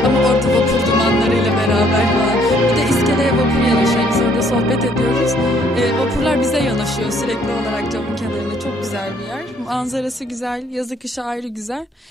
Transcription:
0.03 grand piano C#2, tine electric piano C#3 G#3 C#4 F4 G#4 C#5, tonewheel organ G#3 C#4 F4, string section C5
0.07 string section F4 G#4
0.45 grand piano F2, tine electric piano G#3 C#4 F4 G#4 C#5, string section F4 G#4 C5
0.85 grand piano D#2, tine electric piano G#3 C#4 F4 G#4 C#5, string section F4 G#4 C#5
1.09 grand piano C#2, string section G#4
1.26 grand piano G1, tine electric piano G#3 C#4 F4 G#4 A#4, string section F4
1.49 string section G4
1.67 grand piano F1, tine electric piano G#3 C4 F4 G#4 C5, tonewheel organ G#3 C4 F4, string section C4 F4 G#4
2.08 grand piano C2, tine electric piano G#3 C4 F4 G#4 D#5
2.32 string section A#4
2.49 grand piano A#1, tine electric piano A#2 A#3 C4 D4 G4 G#4, tonewheel organ D3 G#3 A#3 C4 F4, string section F4 G#4 C5
2.57 tonewheel organ G5
2.73 grand piano D2, string section G#4
2.90 grand piano F2, tine electric piano A#3 C4 D4 G4 G#4, string section G#4
3.14 string section A#3 D#4 G4
3.31 grand piano D#2, tine electric piano D#3 G3 A#3 D#4 G4 A#4, tonewheel organ A#3 D#4 G4
3.72 grand piano A#1, tine electric piano G3 A#3 D#4 G4 A#4
4.14 grand piano C2, tine electric piano G3 A#3 D#4 G4 C#5
4.39 grand piano A#1, tine electric piano D#5
4.55 grand piano A#1, tine electric piano G3 A#3 D#4 G4 C5 G5
4.80 tine electric piano A#5
4.95 grand piano C2, tine electric piano C3 G3 C4 E4 G4 C5, tonewheel organ C4 E4 G4, string section E4 G4 C5
5.12 string section C#5
5.24 string section E4 G4 C5
5.36 grand piano E2, tine electric piano G3 C4 E4 G4 C5
5.61 grand piano F2
5.78 grand piano G2, tine electric piano G3 C4 E4 G4 C5, string section E4 G4 A#4
6.18 grand piano E2, tine electric piano G3 C4 E4 G4 C5, string section E4 G4 C5
6.59 grand piano C#2, tine electric piano C#3 G#3 C#4 F4 G#4 C#5, string section C#4 F4 G#4, tonewheel organ C#4 F4 G4
6.65 tonewheel organ G#4
6.99 grand piano C2, tine electric piano G#3 C#4 F4 G#4 C5, string section C#4 F4 A#4
7.41 grand piano C#2, tine electric piano G#3 C#4 F4 G#4 C#5, string section C#4 F4 G#4
7.82 grand piano D#2, tine electric piano G#3 C#4 F4 G#4 A#4
8.07 grand piano G1
8.23 grand piano F1, tine electric piano G#3 C4 F4 G#4 C5, tonewheel organ C4 F4 G#4, string section F4 G#4 C5
8.40 string section C#5
8.53 string section F4 G#4 C5
8.65 grand piano G1, tine electric piano G#3 C4 F4 G#4 C5
8.90 grand piano G#1, string section F5
9.05 grand piano A#1, tine electric piano A#2 A#3 C4 D4 G4 G#4, tonewheel organ G#3 C4 D4 A#4 G5, string section F4 G#4 D5
9.48 grand piano G#1, tine electric piano A#3 C4 D4 G4 G#4
9.72 grand piano D2, string section F5
9.87 grand piano D#2, tine electric piano D#3 G3 A#3 D#4 G4 A#4, tonewheel organ D#4 G4 A#4, string section G4 A#4
9.91 string section D#5
10.30 grand piano C2, tine electric piano G3 A#3 D#4 G4 A#4
10.54 grand piano C#2
10.71 grand piano D#2, tine electric piano G3 A#3 D#4 G4 C#5
11.11 grand piano C#2, tine electric piano G3 A#3 D#4 G4 C#5

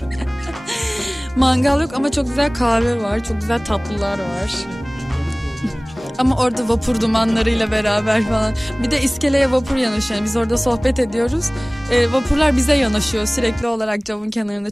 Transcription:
Already playing: upright bass C2, analog synth pad D#3 G#3 C4 F4, nylon-string guitar G#3 C4 D#4 F4 G4
0.14 shaker
0.25 muted trumpet G#4, kick, high bongo
0.43 shaker
0.54 muted trumpet F4, clap, shaker
0.71 high bongo, shaker
0.82 kick
0.98 upright bass C2, nylon-string guitar G#3 C4 D#4 F4 G4, high bongo, shaker
1.13 shaker
1.29 shaker
1.39 upright bass D#2, nylon-string guitar A#3 C#4 D#4 F4 C5, analog synth pad A#3 C#4 G5, high bongo
1.56 upright bass G2, shaker
1.68 upright bass D#2, kick, high bongo, shaker
1.86 shaker
1.95 nylon-string guitar A#3 C#4 D#4 F4 G4
2.13 upright bass A#1, kick, high bongo, shaker
2.26 muted trumpet D#4, shaker
2.41 high bongo, shaker
2.54 muted trumpet F4, kick
2.71 shaker
2.78 muted trumpet G#4
2.82 upright bass G2, muted trumpet G4, clap, high bongo, shaker
2.99 shaker
3.11 kick, high bongo
3.26 upright bass D#2, nylon-string guitar A#3 C#4 D#4 F4 G4, shaker
3.41 muted trumpet G4, shaker
3.57 high bongo, shaker
3.67 upright bass D#2, nylon-string guitar A#3 C#4 D#4 F4 C5, analog synth pad A#4
3.85 high bongo, shaker
3.96 muted trumpet A#4, kick, shaker
4.14 shaker
4.23 nylon-string guitar A#3 C#4 D#4 F4 G4, high bongo
4.41 upright bass A#1, kick, shaker
4.54 high bongo, shaker
4.71 shaker
4.82 muted trumpet C5, kick
4.98 high bongo, shaker
5.11 upright bass D#2, muted trumpet C#5, clap, shaker
5.27 high bongo, shaker
5.39 kick
5.57 shaker
5.67 high bongo, shaker
5.86 shaker
5.96 analog synth pad D#3 G#3, nylon-string guitar G#3 C4 D#4 G4 A#4, high bongo
6.14 shaker
6.25 upright bass G#1, kick, high bongo, shaker
6.42 shaker
6.53 nylon-string guitar G#3 C4 D#4 A#4 G5, high bongo
6.70 upright bass D#2, kick, shaker
6.84 muted trumpet G4, shaker
6.99 high bongo, shaker
7.11 kick
7.28 high bongo, shaker
7.39 upright bass C2, muted trumpet G#4, clap, shaker
7.57 shaker
7.68 kick, high bongo
7.84 upright bass G#1, nylon-string guitar G#3 C4 D#4 G4 A#4, shaker
7.97 muted trumpet C5, high bongo, shaker
8.14 shaker
8.25 upright bass G#1, nylon-string guitar G#3 C4 D#4 G4 D#5
8.42 high bongo, shaker
8.54 muted trumpet C5, kick, shaker
8.70 high bongo, shaker
8.80 nylon-string guitar G#3 C4 D#4 A#4 G5
8.99 upright bass D#2, kick, shaker
9.12 high bongo, shaker
9.29 shaker
9.39 muted trumpet A#4, kick, high bongo
9.57 shaker
9.68 muted trumpet G#4, clap, shaker
9.85 high bongo, shaker
9.97 kick
10.12 upright bass D#2, nylon-string guitar G#3 C4 D#4 G4 A#4, high bongo, shaker
10.26 shaker
10.43 shaker
10.53 upright bass G#1, nylon-string guitar G#3 C#4 D#4 F4 D#5, high bongo
10.70 upright bass C2, shaker
10.82 upright bass C#2, analog synth pad C#3 F3 D#4, kick, high bongo, shaker
11.00 shaker
11.09 nylon-string guitar G#3 C#4 D#4 F4 C5
11.27 upright bass G#1, kick, high bongo, shaker
11.40 muted trumpet G4, shaker
11.56 high bongo, shaker
11.68 muted trumpet G4, kick
11.85 shaker
11.96 upright bass F2, muted trumpet G#4, clap, high bongo, shaker
12.14 shaker
12.25 muted trumpet G4, kick, high bongo
12.41 upright bass C#2, nylon-string guitar G#3 C#4 D#4 F4 C5, shaker
12.55 shaker
12.70 high bongo, shaker
12.81 upright bass C#2, nylon-string guitar G#3 C#4 D#4 F4 D#5
12.98 high bongo, shaker
13.10 muted trumpet F4, kick, shaker
13.29 shaker
13.37 nylon-string guitar G#3 C#4 D#4 F4 C5, high bongo
13.55 upright bass G#1, kick, shaker

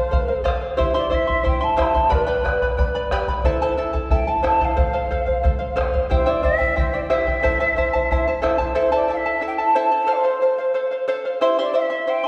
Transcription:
Already playing: charango C5 F5, quena C5
0.11 charango A4 C5 F5, bombo low
0.28 charango C5 F5
0.44 charango A4 C5 F5, bombo rim, bombo low
0.61 charango C5 F5
0.77 charango E4 G4 C5 E5 C6, quena C5, bombo low
0.94 charango E4 G4 C5 E5 C6, quena D5
1.10 charango E4 C5 E5 C6, quena E5, bombo low
1.27 charango E4 E5 C6, bombo low
1.43 charango E4 C5 E5 C6, quena G5, bombo low
1.61 charango E4 E5 C6, quena A5
1.76 charango E4 G4 C5 E5 C6, quena B5, bombo rim, bombo low
1.84 quena A5
1.94 charango E4 E5 C6, bombo low
2.09 charango G4 B4 D5 G5 B5, quena B4, bombo low
2.27 charango G4 B4 D5 G5 B5
2.44 charango B4 D5 G5 B5, bombo rim, bombo low
2.62 charango B4 D5 B5, bombo low
2.77 charango B4 D5 G5 B5, bombo low
2.95 charango B4 D5 B5
3.11 charango G4 B4 D5 G5 B5, bombo rim, bombo low
3.27 charango B4 D5 B5, bombo low
3.44 charango E4 A4 C5 E5 A5, bombo low
3.62 charango E4 A4 C5 E5 A5
3.77 charango E4 A4 E5 A5
3.93 charango E4 A4 A5, bombo low
4.10 charango E4 A4 E5 A5, quena G5, bombo low
4.27 charango E4 A4 A5, quena A5
4.43 charango E4 A4 C5 E5 A5, quena A5, bombo rim, bombo low
4.61 charango E4 A4 A5, quena F5, bombo low
4.76 charango A4 C5 F5, bombo low
4.93 charango A4 C5 F5
5.11 charango A4 C5 F5, bombo low
5.26 charango C5 F5, bombo low
5.43 charango A4 C5 F5, bombo low
5.59 charango C5 F5
5.76 charango A4 C5 F5, bombo rim, bombo low
5.93 charango C5 F5, bombo low
6.10 charango E4 G4 C5 E5 G5, quena C5, bombo low
6.26 charango E4 G4 C5 E5 G5, quena D5
6.43 charango E4 C5 E5 G5, quena E5, bombo low
6.59 charango E4 C5 G5, bombo low
6.76 charango E4 C5 E5 G5, quena C5, bombo low
6.94 charango E4 C5 G5, quena D5
7.10 charango E4 G4 C5 E5 G5, quena E5, bombo rim
7.27 charango E4 C5 G5, bombo low
7.43 charango E4 A4 C5 E5 A5, bombo low
7.60 charango E4 A4 C5 E5 A5
7.76 charango E4 C5 E5 A5, bombo low
7.93 charango E4 C5 A5, bombo low
8.11 charango E4 C5 E5 A5, bombo low
8.27 charango E4 C5 A5
8.42 charango E4 A4 C5 E5 A5, bombo rim, bombo low
8.58 charango E4 C5 A5, bombo low
8.75 charango E4 A4 C5 E5 A5, quena C5
8.92 charango E4 A4 C5 E5 A5, quena D5
9.08 charango E4 A4 E5 A5
9.12 quena F5
9.17 quena E5
9.26 charango E4 A4 A5
9.41 charango E4 A4 E5 A5
9.47 quena G5
9.58 charango E4 A4 A5
9.64 quena A5
9.75 charango E4 A4 C5 E5 A5
9.80 quena A5
9.91 charango E4 A4 A5
10.06 charango A4 C5 F5
10.12 quena C5 D5
10.24 charango A4 C5 F5
10.41 charango A4 C5 F5
10.58 charango C5 F5
10.74 charango A4 C5 F5
10.91 charango C5 F5
11.08 charango A4 C5 F5
11.25 charango C5 F5
11.41 charango E4 G4 C5 E5 C6, quena C5
11.59 charango E4 G4 C5 E5 C6, quena D5
11.74 charango E4 C5 E5 C6, quena F5
11.81 quena E5
11.90 charango E4 E5 C6
12.07 charango E4 C5 E5 C6, quena G5
12.23 charango E5 C6

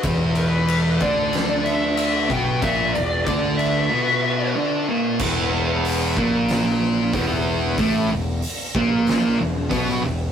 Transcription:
0.03 fingered electric bass E1, distorted electric guitar E2 E3, kick, ride
0.35 lead electric guitar B4, ride
0.68 ride
1.00 fingered electric bass D2, distorted electric guitar D3 D4, lead electric guitar D5, kick, ride
1.33 snare, ride
1.64 lead electric guitar E5, ride
1.97 lead electric guitar E5, ride
2.29 fingered electric bass B1, distorted electric guitar B2 B3, lead electric guitar G5, kick, ride
2.62 fingered electric bass A#1, distorted electric guitar A#2 A#3, lead electric guitar E5, kick, ride
2.93 fingered electric bass E1, distorted electric guitar E2, lead electric guitar D5, ride
3.25 fingered electric bass D2, distorted electric guitar D3 D4, lead electric guitar D5, kick, ride
3.57 lead electric guitar E5, ride
3.91 distorted electric guitar B2 B3
4.56 distorted electric guitar D3 D4
4.89 distorted electric guitar A#2 A#3
5.19 fingered electric bass E1, distorted electric guitar E2 E3, kick, crash
5.85 open hi-hat
6.17 fingered electric bass A#1, distorted electric guitar A#2 A#3, kick
6.48 snare, open hi-hat
7.13 fingered electric bass E1, distorted electric guitar E2 E3, kick, open hi-hat
7.78 fingered electric bass A1, distorted electric guitar A2 A3, kick, open hi-hat
8.11 fingered electric bass E1, distorted electric guitar E2
8.42 open hi-hat
8.75 fingered electric bass A#1, distorted electric guitar A#2 A#3, kick
9.07 snare, open hi-hat
9.39 fingered electric bass E1, distorted electric guitar E2
9.70 fingered electric bass B1, distorted electric guitar B2 B3, kick, open hi-hat
9.90 snare
10.03 fingered electric bass E1, distorted electric guitar E2

